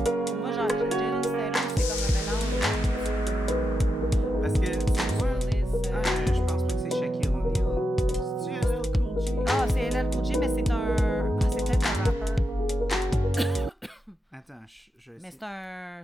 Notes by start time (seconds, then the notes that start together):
Already playing: C#3 F#3 A#3 C#4 F#4 C#5
0.05 C#3 A#4, closed hi-hat
0.27 closed hi-hat
0.49 A#3
0.59 G#4
0.70 C#4, cross-stick, closed hi-hat
0.80 A#4
0.91 F#4 C#5, closed hi-hat
1.12 C#4
1.23 A#4, closed hi-hat
1.34 A#3
1.55 F#3, cross-stick, clap, closed hi-hat
1.63 closed hi-hat
1.70 closed hi-hat
1.77 G#1 D#3 B4, kick, closed hi-hat, downlifter
1.98 closed hi-hat
2.09 G#1, kick
2.20 G#3
2.30 A#4
2.41 B3, closed hi-hat
2.52 B4
2.63 G#2 D#4 G#4, clap, closed hi-hat
2.73 G#1, closed hi-hat
2.84 G#1 B3, kick, closed hi-hat
2.95 B4
3.05 G#3, closed hi-hat
3.27 F#3, closed hi-hat
3.48 A#1 D#3 B4, closed hi-hat
3.64 G#1
3.80 G#1, kick, closed hi-hat
3.91 G#3
4.02 A#1 A#4
4.12 G#1 B3, kick, closed hi-hat
4.23 B4
4.34 D#4 G#4
4.45 G#2
4.55 G#1 B3, kick, closed hi-hat
4.66 B4, closed hi-hat
4.73 G#3, closed hi-hat
4.80 closed hi-hat
4.88 G#1, kick, closed hi-hat
4.95 F#3, clap, closed hi-hat, open hi-hat
5.02 closed hi-hat
5.09 G#2, closed hi-hat
5.20 E1 B2 B4, kick, closed hi-hat
5.41 closed hi-hat
5.52 E1, kick
5.62 F#3
5.73 A#4
5.84 B3, closed hi-hat
5.95 B4
6.05 F#4 B4, clap, closed hi-hat
6.16 closed hi-hat
6.27 E2 B3, kick, closed hi-hat
6.38 B4
6.48 F#3, closed hi-hat
6.69 G#1 E3, closed hi-hat
6.91 B2 B4, closed hi-hat
7.23 E1, kick, closed hi-hat
7.34 F#3
7.45 A#4
7.55 E1 B3, kick, closed hi-hat
7.66 B4
7.77 F#4 B4
7.98 E1 B3, kick, closed hi-hat
8.09 B4, closed hi-hat
8.14 closed hi-hat
8.20 F#3
8.41 E3
8.62 G#1 D#3 B4, kick, closed hi-hat
8.84 closed hi-hat
8.95 G#1, kick
9.05 G#3
9.16 A#4
9.27 B3, closed hi-hat
9.37 B4
9.48 G#2 D#4 G#4, clap, closed hi-hat
9.59 G#1, closed hi-hat
9.69 G#1 B3, kick, closed hi-hat
9.81 B4
9.91 G#3, closed hi-hat
10.12 F#3, closed hi-hat
10.34 A#1 D#3 B4, closed hi-hat
10.50 G#1
10.66 G#1, kick, closed hi-hat
10.77 G#3
10.87 A#1 A#4
10.98 G#1 B3, kick, closed hi-hat
11.09 B4
11.19 D#4 G#4
11.30 G#2
11.41 G#1 B3, kick, closed hi-hat
11.52 B4, closed hi-hat
11.59 G#3, closed hi-hat
11.66 closed hi-hat
11.73 G#1, kick, closed hi-hat
11.80 F#3, clap, closed hi-hat, open hi-hat
11.88 closed hi-hat
11.95 G#2, closed hi-hat
12.05 F#1 C#3 A#4, kick, closed hi-hat
12.27 closed hi-hat
12.38 F#1, kick
12.48 A#3
12.59 G#4
12.69 C#4, closed hi-hat
12.80 A#4
12.91 F#4 C#5, clap, closed hi-hat
13.02 closed hi-hat
13.12 F#2 C#4, kick, closed hi-hat
13.23 A#4
13.34 A#3, closed hi-hat
13.55 A#1 F#3, closed hi-hat